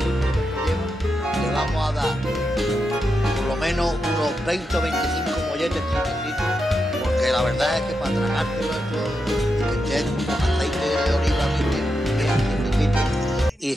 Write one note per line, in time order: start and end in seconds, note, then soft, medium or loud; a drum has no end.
0.00 0.32 C2 medium
0.00 0.22 A#2 medium
0.00 0.19 G3 soft
0.00 0.22 G3 medium
0.00 0.19 C4 soft
0.00 0.23 C4 medium
0.00 0.19 D4 soft
0.00 0.23 D4 medium
0.00 0.19 F4 medium
0.00 0.19 A#4 medium
0.00 hi-hat pedal soft
0.00 ride medium
0.21 0.29 G4 medium
0.21 0.33 A#4 medium
0.21 0.29 C5 medium
0.21 0.29 D5 medium
0.21 0.30 A#5 medium
0.21 kick soft
0.21 ride soft
0.32 0.66 G2 medium
0.32 0.55 A#2 soft
0.32 0.56 G3 soft
0.32 0.56 C4 soft
0.32 0.57 D4 medium
0.32 0.98 A4 medium
0.32 ride soft
0.54 0.63 G4 medium
0.54 0.63 C5 medium
0.54 0.63 D5 medium
0.54 0.63 A#5 medium
0.66 0.99 F2 medium
0.66 0.89 A#2 medium
0.66 0.90 G3 medium
0.66 0.90 C4 medium
0.66 0.90 D4 medium
0.66 hi-hat pedal soft
0.66 ride medium
0.88 ride soft
1.00 1.33 D#2 medium
1.00 1.23 D#3 soft
1.00 1.24 G#3 soft
1.00 1.24 C#4 soft
1.00 1.24 F#4 soft
1.00 1.57 G#4 medium
1.00 ride soft
1.22 1.54 F#4 medium
1.22 1.54 C#5 medium
1.22 1.54 F5 medium
1.22 1.54 G#5 medium
1.33 1.66 C#2 medium
1.33 1.57 D#3 soft
1.33 1.53 F#3 medium
1.33 1.53 G#3 soft
1.33 1.57 G#3 medium
1.33 1.54 C#4 soft
1.33 1.57 C#4 medium
1.33 1.54 F4 medium
1.33 1.58 F#4 medium
1.33 hi-hat pedal medium
1.33 ride medium
1.55 1.64 F#4 medium
1.55 1.64 C5 medium
1.55 1.64 F5 medium
1.55 1.64 A#5 medium
1.55 ride soft
1.67 2.00 G#1 medium
1.67 1.90 G#2 soft
1.67 1.90 F#3 soft
1.67 1.91 C4 medium
1.67 1.92 F4 medium
1.67 ride medium
1.99 2.34 C2 medium
1.99 2.23 G#2 medium
1.99 2.24 F#3 medium
1.99 2.24 C4 medium
1.99 2.24 F4 medium
1.99 2.12 A#4 medium
1.99 hi-hat pedal medium
1.99 ride soft
2.22 2.33 G#3 medium
2.22 2.34 A#3 soft
2.22 2.34 D#4 medium
2.22 2.34 F4 medium
2.22 2.55 C5 medium
2.22 ride soft
2.34 2.46 C#2 medium
2.34 2.57 C#3 soft
2.34 2.58 G#3 soft
2.34 2.58 A#3 soft
2.34 2.59 F4 soft
2.34 ride medium
2.46 2.56 A#1 soft
2.57 2.67 G#1 medium
2.57 2.88 G#4 medium
2.57 snare medium
2.57 ride medium
2.66 3.01 A#1 medium
2.66 2.91 C#3 medium
2.66 2.87 G#3 medium
2.66 2.91 G#3 medium
2.66 2.87 A#3 soft
2.66 2.92 A#3 medium
2.66 2.87 D#4 soft
2.66 2.88 F4 medium
2.66 2.92 F4 medium
2.66 hi-hat pedal medium
2.90 2.98 F4 medium
2.90 2.97 G#4 medium
2.90 2.98 A#4 medium
2.90 2.98 C#5 medium
2.90 2.98 G#5 medium
2.90 ride soft
3.01 3.34 G#1 medium
3.01 3.24 C#3 soft
3.01 3.25 G#3 soft
3.01 3.26 A#3 soft
3.01 3.26 F4 soft
3.01 3.65 G4 medium
3.01 ride medium
3.23 3.31 F4 medium
3.23 3.31 A#4 medium
3.23 3.31 C#5 medium
3.23 3.32 G#5 medium
3.23 snare soft
3.34 3.67 G1 medium
3.34 3.59 C#3 medium
3.34 3.59 G#3 medium
3.34 3.59 A#3 medium
3.34 3.60 F4 medium
3.34 hi-hat pedal soft
3.34 ride medium
3.68 4.01 F1 medium
3.68 3.92 F3 soft
3.68 3.92 B3 soft
3.68 3.93 D#4 soft
3.68 4.21 F4 medium
3.68 3.93 G#4 soft
3.68 ride soft
4.02 4.22 G#1 medium
4.02 4.25 F3 medium
4.02 4.26 B3 medium
4.02 4.26 D#4 medium
4.02 4.36 F4 medium
4.02 4.26 G#4 medium
4.02 4.36 B4 medium
4.02 4.36 D#5 medium
4.02 4.36 G#5 medium
4.02 hi-hat pedal medium
4.02 ride medium
4.14 snare soft
4.24 muted upright bass stroke soft
4.24 snare soft
4.24 ride soft
4.36 4.56 A#1 medium
4.36 4.59 A#2 soft
4.36 4.60 G#3 medium
4.36 4.60 D4 soft
4.36 4.60 F#4 soft
4.36 ride medium
4.58 muted upright bass stroke soft
4.58 snare soft
4.70 5.02 D2 medium
4.70 4.93 A#2 medium
4.70 4.93 G#3 medium
4.70 4.93 D4 medium
4.70 4.94 F#4 medium
4.70 4.90 F5 medium
4.70 hi-hat pedal medium
4.70 ride medium
4.91 5.34 A#3 soft
4.91 5.35 C#4 soft
4.91 5.35 D4 soft
4.91 5.00 D#4 medium
4.91 5.35 F#4 medium
4.91 5.00 A#4 medium
4.91 5.00 C#5 medium
4.91 5.00 F5 medium
4.91 5.23 F#5 medium
5.03 5.36 D#2 medium
5.03 5.26 D#3 soft
5.03 5.27 A#3 soft
5.03 5.27 C#4 soft
5.03 5.28 F#4 soft
5.03 snare soft
5.03 ride medium
5.26 5.57 D#5 medium
5.26 snare medium
5.26 ride medium
5.36 5.69 F2 medium
5.36 5.60 D#3 medium
5.36 5.60 A#3 soft
5.36 5.61 C#4 medium
5.36 5.61 F#4 medium
5.36 hi-hat pedal soft
5.58 5.69 A#3 soft
5.58 5.69 C#4 soft
5.58 5.69 F4 soft
5.58 5.70 F#4 medium
5.58 5.70 D#5 medium
5.58 ride soft
5.70 5.82 F#2 medium
5.70 5.93 D#3 soft
5.70 5.94 A#3 soft
5.70 5.94 C#4 soft
5.70 5.95 F#4 soft
5.70 6.02 C#5 medium
5.70 snare soft
5.70 ride medium
5.82 5.93 D#2 soft
5.92 6.03 C#2 medium
5.92 6.01 D#4 medium
5.92 6.01 A#4 medium
5.92 6.01 C#5 medium
5.92 6.01 F#5 medium
5.92 kick soft
5.92 ride soft
6.03 6.37 A#2 medium
6.03 6.26 D#3 medium
6.03 6.27 A#3 medium
6.03 6.27 C#4 medium
6.03 6.28 F#4 medium
6.03 6.26 F5 medium
6.03 hi-hat pedal soft
6.03 ride medium
6.26 6.59 F#5 medium
6.36 6.60 G#2 soft
6.36 6.70 G#2 medium
6.36 6.60 F#3 soft
6.36 6.61 A#3 soft
6.36 6.61 C4 soft
6.36 6.52 F#4 medium
6.36 6.52 A#4 medium
6.36 6.53 C5 medium
6.36 6.53 G#5 medium
6.36 ride medium
6.59 6.90 D#5 medium
6.59 ride soft
6.69 7.03 F#2 medium
6.69 6.93 G#2 medium
6.69 6.93 F#3 medium
6.69 6.94 A#3 medium
6.69 6.94 C4 medium
6.69 hi-hat pedal soft
6.69 ride medium
6.92 7.03 A#3 soft
6.92 7.03 C4 soft
6.92 7.04 D#4 soft
6.92 7.04 F#4 medium
6.92 6.98 D5 medium
6.92 ride soft
7.03 7.36 D2 medium
7.03 7.26 G#2 soft
7.03 7.27 F#3 soft
7.03 7.27 A#3 soft
7.03 7.28 C4 soft
7.03 7.36 C5 medium
7.03 ride soft
7.37 7.58 C2 medium
7.37 7.60 G#2 medium
7.37 7.61 F#3 medium
7.37 7.61 A#3 medium
7.37 7.61 C4 medium
7.37 7.58 C5 medium
7.37 hi-hat pedal soft
7.37 ride soft
7.59 7.68 D4 medium
7.59 7.68 A#4 medium
7.59 7.68 C5 medium
7.59 7.71 D5 medium
7.59 7.68 G5 medium
7.59 muted upright bass stroke soft
7.59 ride soft
7.69 8.03 A#1 medium
7.69 7.93 A#2 soft
7.69 7.94 G3 soft
7.69 7.95 C4 soft
7.69 7.95 D4 soft
7.69 8.05 C5 medium
7.69 ride medium
8.03 8.37 A1 medium
8.03 8.27 A#2 soft
8.03 8.24 G3 soft
8.03 8.28 G3 medium
8.03 8.24 C4 soft
8.03 8.28 C4 medium
8.03 8.24 D4 soft
8.03 8.28 D4 medium
8.03 8.25 F4 medium
8.03 8.36 A#4 medium
8.03 hi-hat pedal medium
8.03 ride medium
8.27 8.35 D4 medium
8.27 8.35 A#4 medium
8.27 8.35 C5 medium
8.27 8.35 G5 medium
8.27 ride soft
8.37 8.70 G1 medium
8.37 8.61 A#2 soft
8.37 8.61 G3 soft
8.37 8.62 C4 soft
8.37 8.62 D4 soft
8.37 8.59 C5 medium
8.37 ride soft
8.60 8.92 A#4 medium
8.60 snare medium
8.70 9.04 A1 medium
8.70 8.94 A#2 medium
8.70 8.94 G3 medium
8.70 8.94 C4 medium
8.70 8.95 D4 medium
8.70 hi-hat pedal medium
8.70 ride medium
8.92 9.04 G#3 medium
8.92 9.04 B3 medium
8.92 9.04 D#4 medium
8.92 9.04 G#4 medium
8.92 9.05 C5 medium
8.92 ride soft
9.03 9.37 B1 medium
9.03 9.27 F3 soft
9.03 9.27 B3 soft
9.03 9.28 D#4 soft
9.03 9.28 G#4 soft
9.03 ride soft
9.07 9.28 B4 medium
9.27 9.59 G#4 medium
9.27 snare medium
9.27 ride medium
9.37 9.70 G#1 medium
9.37 9.60 F3 medium
9.37 9.61 B3 medium
9.37 9.61 D#4 medium
9.37 9.61 G#4 medium
9.37 hi-hat pedal soft
9.59 9.70 G#3 medium
9.59 9.71 C4 medium
9.59 9.71 D4 soft
9.59 9.68 D4 medium
9.59 9.71 F4 medium
9.59 9.68 G#4 medium
9.59 9.68 A#4 medium
9.59 10.28 A#4 medium
9.59 9.68 F5 medium
9.59 ride soft
9.71 10.04 A#1 medium
9.71 9.94 A#2 soft
9.71 9.95 F3 soft
9.71 9.95 G#3 soft
9.71 9.96 D4 soft
9.84 snare soft
9.93 10.04 G#3 soft
9.93 10.04 C4 soft
9.93 10.04 D4 soft
9.93 10.05 F4 medium
9.93 snare medium
10.05 10.38 D2 medium
10.05 10.28 A#2 medium
10.05 10.28 F3 medium
10.05 10.29 G#3 medium
10.05 10.29 D4 medium
10.05 hi-hat pedal medium
10.05 high tom soft
10.17 snare medium
10.27 10.35 D#4 medium
10.27 10.35 F#4 medium
10.27 10.35 C#5 medium
10.27 10.35 F5 medium
10.27 snare medium
10.38 10.71 D#2 medium
10.38 10.61 D#3 soft
10.38 10.62 F#3 soft
10.38 10.62 C#4 soft
10.38 10.63 F4 medium
10.38 kick medium
10.38 crash medium
10.42 10.72 C#3 medium
10.42 10.72 A#3 medium
10.42 10.72 F4 medium
10.42 10.72 F#4 medium
10.61 snare soft
10.71 11.04 E2 medium
10.71 10.94 D#3 medium
10.71 10.95 F#3 medium
10.71 11.07 A#3 medium
10.71 10.95 C#4 medium
10.71 10.96 F4 medium
10.71 11.06 F4 medium
10.71 11.07 F#4 medium
10.71 11.07 C#5 medium
10.71 hi-hat pedal medium
10.71 ride medium
10.94 11.02 D#4 medium
10.94 11.02 F#4 medium
10.94 11.02 C#5 medium
10.94 11.02 F5 medium
11.06 11.38 D#2 medium
11.06 11.28 D#3 soft
11.06 11.29 F#3 soft
11.06 11.28 F#3 medium
11.06 11.28 C#4 medium
11.06 11.30 C#4 soft
11.06 11.28 F4 medium
11.06 11.30 F4 medium
11.06 11.28 A#4 medium
11.06 ride medium
11.27 11.60 F#3 medium
11.27 11.59 C#4 medium
11.27 11.60 F4 medium
11.27 11.59 A#4 medium
11.27 kick medium
11.27 crash medium
11.38 11.70 C#2 medium
11.38 11.61 D#3 medium
11.38 11.62 F#3 medium
11.38 11.62 C#4 medium
11.38 11.63 F4 medium
11.38 hi-hat pedal medium
11.58 11.70 F3 medium
11.58 11.70 A3 medium
11.58 11.70 C4 medium
11.58 11.70 D4 medium
11.58 11.71 E4 medium
11.58 ride soft
11.62 11.71 F3 medium
11.62 11.73 A#3 medium
11.62 11.73 C#4 medium
11.62 11.73 G#4 medium
11.71 12.04 D2 medium
11.71 11.95 D3 soft
11.71 12.72 F3 medium
11.71 11.95 A3 soft
11.71 12.39 C4 medium
11.71 11.96 C4 soft
11.71 12.72 D4 medium
11.71 11.96 F4 medium
11.71 12.72 G4 medium
11.71 ride medium
12.04 12.37 A1 medium
12.04 12.28 D3 medium
12.04 12.28 A3 medium
12.04 12.29 C4 medium
12.04 12.29 F4 medium
12.04 hi-hat pedal soft
12.04 ride medium
12.27 12.35 F4 medium
12.27 12.35 G#4 medium
12.27 12.35 B4 medium
12.27 12.35 G5 medium
12.27 ride soft
12.38 12.70 G1 medium
12.38 12.61 G3 medium
12.38 12.62 B3 medium
12.38 12.62 F4 medium
12.38 12.63 G#4 medium
12.38 ride medium
12.58 13.02 F3 medium
12.58 13.02 G#3 soft
12.58 13.03 B3 medium
12.58 13.03 D4 medium
12.58 13.03 G4 medium
12.71 13.04 G#1 medium
12.71 12.94 G3 medium
12.71 12.94 B3 medium
12.71 12.95 F4 medium
12.71 12.95 G#4 medium
12.71 hi-hat pedal soft
12.71 ride medium
12.93 13.02 D#4 medium
12.93 13.02 A#4 medium
12.93 13.02 C5 medium
12.93 13.02 G5 medium
12.93 ride soft
13.02 13.37 C2 medium
13.02 13.27 C3 soft
13.02 13.28 G3 soft
13.02 13.39 C4 medium
13.02 13.05 D#4 medium
13.02 13.39 F4 loud
13.02 ride medium
13.06 13.37 A#3 medium
13.06 13.28 A#3 soft
13.06 13.38 D#4 medium
13.06 13.29 D#4 soft
13.37 13.49 D2 medium
13.37 13.49 C3 medium
13.37 13.49 G3 medium
13.37 13.49 A#3 medium
13.37 13.49 D#4 loud
13.37 13.49 D#4 medium
13.37 13.49 G4 medium
13.37 13.49 C5 loud
13.37 hi-hat pedal medium
13.37 ride medium